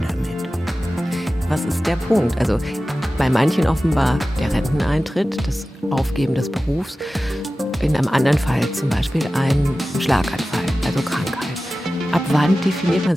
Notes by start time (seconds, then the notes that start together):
Already playing: F4
0.09 F2 F3 A3 C4 A4, kick, shaker
0.24 shaker
0.39 shaker
0.53 F2, shaker
0.68 F3 C4 A4, kick, snare, clap, shaker
0.83 F2, shaker
0.97 F3, shaker
1.12 F3 C4 A4, shaker
1.27 kick, shaker
1.41 F2, shaker
1.56 F3 C4 D#4, shaker
1.71 F2, shaker
1.86 F3, kick, snare, clap, shaker
2.00 F3 C4 A4, shaker
2.15 F2, shaker
2.30 C#2, shaker
2.44 D2 F#3 A3 D4 F#4 A4, kick, shaker
2.59 shaker
2.74 shaker
2.89 D3, clap, shaker
3.03 D2 F#3 D4 A4, kick, snare, clap, shaker
3.18 shaker
3.33 shaker
3.47 F#3 D4 A4, shaker
3.62 D2, kick, shaker
3.77 shaker
3.91 C2 F#3 D4 A4, shaker
4.06 shaker
4.21 kick, snare, clap, shaker
4.36 D2 F#3 D4 C5, shaker
4.50 F1, shaker
4.65 F#1, shaker
4.80 G3 D4 A#4, kick, snare, riser
4.95 G4
5.09 D4
5.24 G3 A#3 D4 A#4
5.38 G3, kick, snare
5.83 G3 D4 A#4
5.97 A#3, kick, snare
6.27 A#4
6.42 G4
6.56 D4, kick, snare
7.00 A#4
7.15 G3 D4 A#4, kick, snare, closed hi-hat, shaker
7.30 G4, shaker
7.45 D4, closed hi-hat, shaker
7.59 G3 A#3 D4 C5, shaker
7.74 G3, kick, snare, closed hi-hat, shaker
7.89 shaker
8.03 closed hi-hat, shaker
8.18 G3 D4 A#4, shaker
8.33 A#3, kick, snare, closed hi-hat, shaker
8.47 shaker
8.62 A#4, snare, closed hi-hat, shaker
8.77 G4, shaker
8.91 D4, kick, snare, closed hi-hat, shaker
9.06 shaker
9.21 F3 C4 A4, snare, closed hi-hat, shaker
9.36 A4, shaker
9.50 A4, kick, snare, closed hi-hat, tambourine, shaker
9.65 F4, shaker
9.80 C4, snare, open hi-hat, tambourine, shaker
9.94 F3 A3 C4 G4, tambourine, shaker
10.09 F3, kick, snare, closed hi-hat, tambourine, shaker
10.24 snare, shaker
10.39 snare, open hi-hat, tambourine, shaker
10.53 F3 C4 A4, snare, tambourine, shaker
10.68 A3, kick, snare, closed hi-hat, shaker
10.82 snare, tambourine, shaker
10.97 A4, snare, open hi-hat, tambourine, shaker
11.12 F4, snare, tambourine, shaker
11.27 C4, snare, closed hi-hat, tambourine, shaker
11.42 snare, shaker
11.56 open hi-hat, tambourine, shaker
11.71 A4, tambourine, shaker
11.85 F3 C4 A4
12.00 F4
12.15 C4
12.30 F3 A3 C4 A4
12.44 F3
12.88 F3 C4 A4
13.03 A3